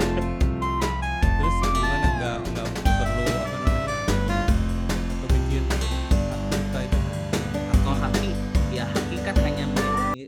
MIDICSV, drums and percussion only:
0, 0, Header, 1, 2, 480
1, 0, Start_track
1, 0, Tempo, 406780
1, 1447, Time_signature, 4, 2, 24, 8
1, 11965, End_track
2, 0, Start_track
2, 0, Title_t, "Drums"
2, 1, Note_on_c, 9, 38, 106
2, 1, Note_on_c, 9, 42, 88
2, 119, Note_off_c, 9, 38, 0
2, 119, Note_off_c, 9, 42, 0
2, 244, Note_on_c, 9, 42, 65
2, 362, Note_off_c, 9, 42, 0
2, 480, Note_on_c, 9, 42, 82
2, 483, Note_on_c, 9, 36, 110
2, 598, Note_off_c, 9, 42, 0
2, 601, Note_off_c, 9, 36, 0
2, 727, Note_on_c, 9, 42, 62
2, 845, Note_off_c, 9, 42, 0
2, 963, Note_on_c, 9, 38, 103
2, 963, Note_on_c, 9, 42, 78
2, 1081, Note_off_c, 9, 38, 0
2, 1081, Note_off_c, 9, 42, 0
2, 1209, Note_on_c, 9, 42, 56
2, 1327, Note_off_c, 9, 42, 0
2, 1443, Note_on_c, 9, 42, 80
2, 1446, Note_on_c, 9, 36, 113
2, 1561, Note_off_c, 9, 42, 0
2, 1564, Note_off_c, 9, 36, 0
2, 1682, Note_on_c, 9, 42, 58
2, 1800, Note_off_c, 9, 42, 0
2, 1924, Note_on_c, 9, 38, 109
2, 1924, Note_on_c, 9, 42, 83
2, 2042, Note_off_c, 9, 38, 0
2, 2042, Note_off_c, 9, 42, 0
2, 2165, Note_on_c, 9, 42, 62
2, 2283, Note_off_c, 9, 42, 0
2, 2407, Note_on_c, 9, 42, 79
2, 2408, Note_on_c, 9, 36, 105
2, 2525, Note_off_c, 9, 42, 0
2, 2526, Note_off_c, 9, 36, 0
2, 2648, Note_on_c, 9, 42, 64
2, 2766, Note_off_c, 9, 42, 0
2, 2890, Note_on_c, 9, 38, 57
2, 3008, Note_off_c, 9, 38, 0
2, 3009, Note_on_c, 9, 38, 63
2, 3125, Note_off_c, 9, 38, 0
2, 3125, Note_on_c, 9, 38, 87
2, 3243, Note_off_c, 9, 38, 0
2, 3248, Note_on_c, 9, 38, 88
2, 3366, Note_off_c, 9, 38, 0
2, 3367, Note_on_c, 9, 49, 111
2, 3368, Note_on_c, 9, 36, 118
2, 3485, Note_off_c, 9, 49, 0
2, 3486, Note_off_c, 9, 36, 0
2, 3606, Note_on_c, 9, 51, 68
2, 3724, Note_off_c, 9, 51, 0
2, 3850, Note_on_c, 9, 38, 117
2, 3850, Note_on_c, 9, 51, 90
2, 3968, Note_off_c, 9, 38, 0
2, 3968, Note_off_c, 9, 51, 0
2, 4089, Note_on_c, 9, 51, 64
2, 4207, Note_off_c, 9, 51, 0
2, 4328, Note_on_c, 9, 36, 109
2, 4328, Note_on_c, 9, 51, 82
2, 4446, Note_off_c, 9, 36, 0
2, 4446, Note_off_c, 9, 51, 0
2, 4573, Note_on_c, 9, 51, 65
2, 4691, Note_off_c, 9, 51, 0
2, 4811, Note_on_c, 9, 38, 108
2, 4811, Note_on_c, 9, 51, 80
2, 4929, Note_off_c, 9, 38, 0
2, 4929, Note_off_c, 9, 51, 0
2, 5054, Note_on_c, 9, 51, 63
2, 5172, Note_off_c, 9, 51, 0
2, 5289, Note_on_c, 9, 36, 114
2, 5289, Note_on_c, 9, 51, 82
2, 5407, Note_off_c, 9, 36, 0
2, 5407, Note_off_c, 9, 51, 0
2, 5530, Note_on_c, 9, 51, 62
2, 5648, Note_off_c, 9, 51, 0
2, 5773, Note_on_c, 9, 38, 120
2, 5773, Note_on_c, 9, 51, 88
2, 5891, Note_off_c, 9, 38, 0
2, 5891, Note_off_c, 9, 51, 0
2, 6012, Note_on_c, 9, 51, 63
2, 6130, Note_off_c, 9, 51, 0
2, 6249, Note_on_c, 9, 36, 113
2, 6249, Note_on_c, 9, 51, 86
2, 6367, Note_off_c, 9, 36, 0
2, 6367, Note_off_c, 9, 51, 0
2, 6488, Note_on_c, 9, 51, 70
2, 6606, Note_off_c, 9, 51, 0
2, 6728, Note_on_c, 9, 38, 111
2, 6728, Note_on_c, 9, 51, 90
2, 6846, Note_off_c, 9, 38, 0
2, 6846, Note_off_c, 9, 51, 0
2, 6969, Note_on_c, 9, 51, 69
2, 7087, Note_off_c, 9, 51, 0
2, 7207, Note_on_c, 9, 51, 91
2, 7210, Note_on_c, 9, 36, 112
2, 7325, Note_off_c, 9, 51, 0
2, 7328, Note_off_c, 9, 36, 0
2, 7447, Note_on_c, 9, 51, 67
2, 7565, Note_off_c, 9, 51, 0
2, 7688, Note_on_c, 9, 38, 115
2, 7688, Note_on_c, 9, 51, 94
2, 7806, Note_off_c, 9, 38, 0
2, 7806, Note_off_c, 9, 51, 0
2, 7931, Note_on_c, 9, 51, 68
2, 8049, Note_off_c, 9, 51, 0
2, 8170, Note_on_c, 9, 36, 113
2, 8171, Note_on_c, 9, 51, 88
2, 8288, Note_off_c, 9, 36, 0
2, 8289, Note_off_c, 9, 51, 0
2, 8409, Note_on_c, 9, 51, 65
2, 8527, Note_off_c, 9, 51, 0
2, 8647, Note_on_c, 9, 38, 113
2, 8647, Note_on_c, 9, 51, 87
2, 8765, Note_off_c, 9, 38, 0
2, 8765, Note_off_c, 9, 51, 0
2, 8890, Note_on_c, 9, 51, 64
2, 9008, Note_off_c, 9, 51, 0
2, 9128, Note_on_c, 9, 51, 83
2, 9129, Note_on_c, 9, 36, 119
2, 9246, Note_off_c, 9, 51, 0
2, 9247, Note_off_c, 9, 36, 0
2, 9364, Note_on_c, 9, 51, 63
2, 9482, Note_off_c, 9, 51, 0
2, 9604, Note_on_c, 9, 38, 121
2, 9604, Note_on_c, 9, 51, 80
2, 9722, Note_off_c, 9, 38, 0
2, 9722, Note_off_c, 9, 51, 0
2, 9844, Note_on_c, 9, 51, 64
2, 9962, Note_off_c, 9, 51, 0
2, 10086, Note_on_c, 9, 36, 116
2, 10086, Note_on_c, 9, 51, 80
2, 10204, Note_off_c, 9, 36, 0
2, 10204, Note_off_c, 9, 51, 0
2, 10326, Note_on_c, 9, 51, 67
2, 10444, Note_off_c, 9, 51, 0
2, 10568, Note_on_c, 9, 38, 117
2, 10568, Note_on_c, 9, 51, 83
2, 10686, Note_off_c, 9, 38, 0
2, 10686, Note_off_c, 9, 51, 0
2, 10808, Note_on_c, 9, 51, 65
2, 10926, Note_off_c, 9, 51, 0
2, 11044, Note_on_c, 9, 51, 88
2, 11045, Note_on_c, 9, 36, 118
2, 11162, Note_off_c, 9, 51, 0
2, 11163, Note_off_c, 9, 36, 0
2, 11283, Note_on_c, 9, 51, 67
2, 11401, Note_off_c, 9, 51, 0
2, 11519, Note_on_c, 9, 38, 120
2, 11519, Note_on_c, 9, 51, 98
2, 11637, Note_off_c, 9, 38, 0
2, 11637, Note_off_c, 9, 51, 0
2, 11760, Note_on_c, 9, 51, 69
2, 11878, Note_off_c, 9, 51, 0
2, 11965, End_track
0, 0, End_of_file